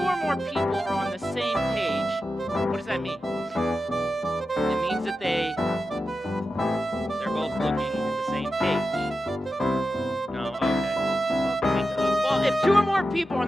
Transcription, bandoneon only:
Already playing: G5
0.39 C5
0.47 D5
0.56 E5
0.73 G5
0.78 F5
0.86 G5
1.05 D5
1.23 E5
1.40 D5
1.56 E5
2.39 C5
2.49 D5
2.56 E5
2.73 D5
2.90 C5
3.07 D5
3.23 E5
3.50 E5
3.57 D5
3.91 D5
4.24 D5
4.40 C5
4.49 C5
4.89 F#5
5.07 G5
5.23 F#5
5.57 E5
5.90 D5
6.07 B4
6.59 E5
7.10 D5
7.26 C5
7.42 E5
7.60 D5
7.77 C5
8.45 D5
8.52 E5
8.93 F5
9.10 E5
9.27 D5
9.46 C5
9.52 D5
9.59 C5
10.44 D5
10.54 E5
10.62 E5
11.64 D#5
11.97 D#5

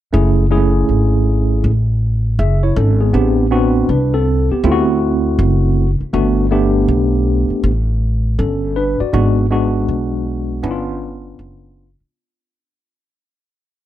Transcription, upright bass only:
0.14 F#1
0.89 G#1
1.64 A1
2.39 F#1
2.76 G#1
3.14 A1
3.89 C2
4.51 muted upright bass stroke
4.64 D2
5.39 F#1
6.00 muted upright bass stroke
6.14 G1
6.88 B1
7.50 muted upright bass stroke
7.64 A1
8.39 G1
9.00 muted upright bass stroke
9.13 G#1
9.88 B1
10.64 G1
11.39 F#1
12.00 muted upright bass stroke

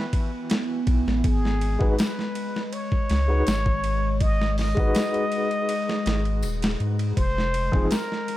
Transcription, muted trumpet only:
Already playing: B4
1.25 G#4
1.99 B4
2.73 C#5
4.22 D#5
4.60 D#5
7.18 C5
7.91 A#4

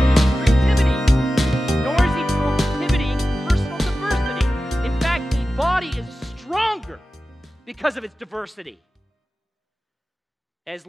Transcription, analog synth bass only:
0.01 C2
0.17 C2
0.47 C2
0.62 C2
0.77 C2
1.08 C3
1.38 C2
1.68 D#2
1.98 G1
2.29 G1
2.44 G1
2.59 G1
2.89 G1
3.05 G1
3.20 G1
3.50 G2
3.80 G1
4.11 B1
4.41 A#1
4.71 A#1
4.86 A#1
5.01 A#1
5.32 A#1
5.47 A#1
5.62 A#1
5.92 A#2
6.23 A#1
6.53 D2
6.83 D#2
7.13 D#2
7.29 D#2
7.44 D#2
7.74 D#2
7.89 D#2
8.05 D#2
8.35 D#3
8.65 D#2
8.95 G2

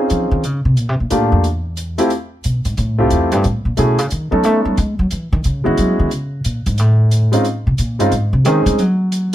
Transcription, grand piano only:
Already playing: C4 C#4 D#4
0.00 F4 G#4
1.10 A3 A#3 D4 F4 G4
1.98 A3 C4 E4 F4 G4
2.98 A3 C4 E4 F4 G4
3.77 A3 C#4 E4 F#4 G#4
4.31 A3 B3 C#4 D#4 A4
5.64 G#3 B3 C#4 E4 F#4
7.32 G#3 C4 C#4 D#4 F4
7.99 G#3 C4 C#4 D#4 F4
8.45 G#3 C4 C#4 D#4 G#4

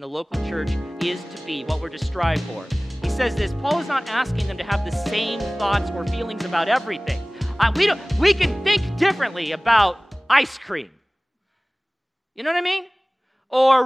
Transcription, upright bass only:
0.34 C#2
2.23 A#1
2.72 C2
3.04 C#2
3.37 G#1
4.25 A#1
4.59 muted upright bass stroke
4.72 C#2
5.40 C#2
5.73 D#2
7.62 C#2
8.11 C#2
8.43 D#2
8.77 A#1
9.65 C#2
9.99 muted upright bass stroke
10.12 D#2
10.79 C#2

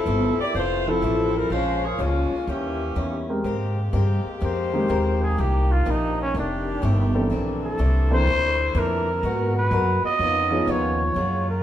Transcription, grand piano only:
0.87 F3 C4 E4 A4
3.29 G#3 C4 G4 A#4
4.73 D#3 G#3 A#3 C4 G4
7.14 E3 A#3 C4 D4 A4
8.11 E3 A#3 C4 D4 A4
10.51 F3 B3 C#4 D#4 G#4

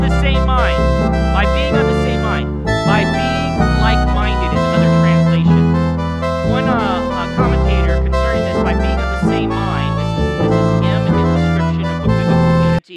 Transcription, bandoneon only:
0.10 D5 F5
0.34 C5 E5
0.57 C5 E5
1.12 E5 G5
1.42 C5 E5
1.73 D5 F5
2.67 E5 A5
3.13 E5 G5
3.60 D#5 F#5
4.07 B4 D#5
4.13 C#5
4.21 B4 D#5
4.55 C5 E5
5.26 A4 C5
5.50 G#4 B4
5.73 A4 C5
5.98 B4 D5
6.21 C5 E5
6.78 A4 C5
7.10 B4 D5
7.41 C5 E5
7.64 D5 F5
7.88 C5 E5
8.12 C5 E5
8.65 E5 G5
8.72 A5
8.79 E5 G5
8.96 D5 F5
9.28 E5 G5
9.50 A4 C#5
9.97 A4 D5
10.51 C5 E5
10.82 A4 C5
11.12 B4 D5
11.23 C5 E5
11.35 D5 F5
11.58 B4 E5
11.83 B4 D5
11.99 D5
12.08 A4 C5

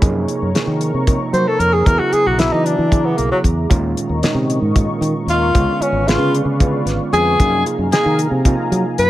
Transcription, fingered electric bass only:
0.02 F#2
0.42 F#2
0.67 D#3
0.94 C3
1.33 F#3
1.59 F2
1.86 E2
2.13 muted fingered electric bass stroke
2.26 B1
2.53 E3
2.79 E3
3.18 B1
3.31 muted fingered electric bass stroke
3.44 E2
3.71 D#2
4.09 D#2
4.34 C3
4.61 G#2
5.01 D#3
5.27 D#2
5.55 C#2
5.80 muted fingered electric bass stroke
5.92 G#1
6.18 C#3
6.45 C#3
6.85 G#1
6.98 muted fingered electric bass stroke
7.13 F2
7.40 F#2
7.78 F#2
8.06 D#3
8.31 C3
8.72 F#3
8.98 F#2

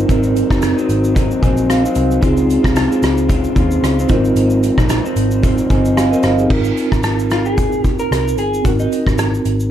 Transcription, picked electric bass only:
0.09 G#1
0.51 F#1
0.89 G#1
1.43 A#1
1.96 C2
2.23 C#2
2.64 C2
3.03 C#2
3.56 D#2
3.83 C#2
4.09 G#1
4.36 G#1
4.78 A#1
5.16 G#1
5.70 G1
6.24 G1
6.50 G#1
6.92 G#1
8.11 C2
8.39 G1
8.65 G#1
9.07 G#1
9.45 G#1

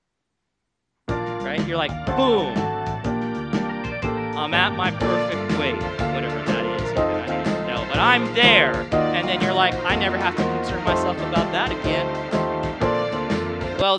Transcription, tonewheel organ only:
1.09 A#3 D4 F4
2.07 F#3 A3 C4 A4
3.04 A#3 D4 G4
5.00 D3 F3 A3 A#3 F4
6.98 D#3 C4
7.94 A#3 F5
8.91 D#3 D#4
10.86 G3 A3 C4
12.81 D3 A#3
13.79 D#3

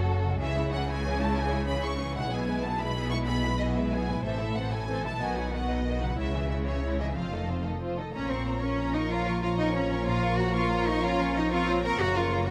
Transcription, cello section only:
Already playing: F#2
0.41 C#3
2.32 B2
4.26 A2
5.21 B2
6.17 C#3
7.17 F2
8.15 C#4
8.31 C4
8.63 C#4
8.95 D#4
9.11 F4
9.42 F4
9.59 D#4
9.75 C#4
10.06 F4
10.38 F#4
10.55 F4
10.88 D#4
11.04 F4
11.37 D#4
11.53 F4
11.84 A#4
12.00 F#4
12.16 F4

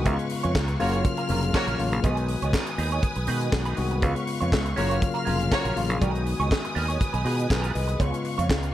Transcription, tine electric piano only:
0.05 C#3 G#3 B3 E4
0.12 F4
0.79 C#3 F#3 A#3 F4
1.28 C#3 F#3 A#3 E4
1.36 F4
1.78 C#3 F#3 A#3 F4
2.02 D#3 G#3 B3 F#4
3.27 D#3 G#3 B3 F#4
3.77 D#3 G#3 B3 F#4
4.01 C#3 G#3 B3 F4
4.77 C#3 F#3 A#3 F4
5.26 C#3 F#3 A#3 F4
5.75 C#3 F#3 A#3 F4
6.01 D#3 G#3 B3 F#4
7.26 F4 G#4
7.51 G#4 B4
7.75 B4 D#5
7.99 C#3 G#3 B3 F4

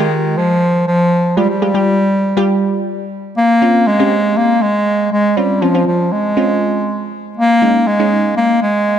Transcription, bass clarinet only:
Already playing: D#3
0.37 F3
0.87 F3
1.37 G3
1.50 G3
3.37 A#3
3.87 G#3
4.37 A#3
4.62 G#3
5.12 G#3
5.37 G3
5.62 F3
5.87 F3
6.12 G#3
7.37 A#3
7.87 G#3
8.37 A#3
8.62 G#3

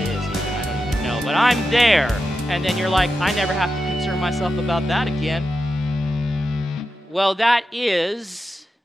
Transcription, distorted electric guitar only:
Already playing: G2
0.06 D3 G3
0.34 G2 D3 G3
0.64 D3 G3
0.92 D3 A3 D4
1.22 A3 D4
1.51 D3 A3 D4
1.80 A3 D4
2.08 D3 A3 D4
2.38 A3 D4
2.68 D3 A3 D4
2.97 A3 D4
3.25 D3 A3
3.30 D4

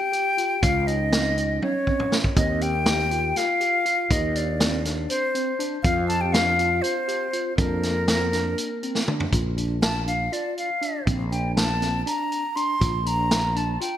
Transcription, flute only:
Already playing: G5
0.63 F5
0.87 D#5
1.62 C#5
2.37 D#5
2.62 G5
3.37 F5
4.12 D#5
4.37 D5
5.09 C5
5.83 F5
6.08 A5
6.21 G5
6.33 F5
6.82 C5
7.57 A#4
9.82 A5
10.07 F5
10.33 D5
10.58 F5
11.31 G5
11.55 A5
12.07 A#5
12.56 C6
13.07 A#5
13.57 A5
13.81 G5

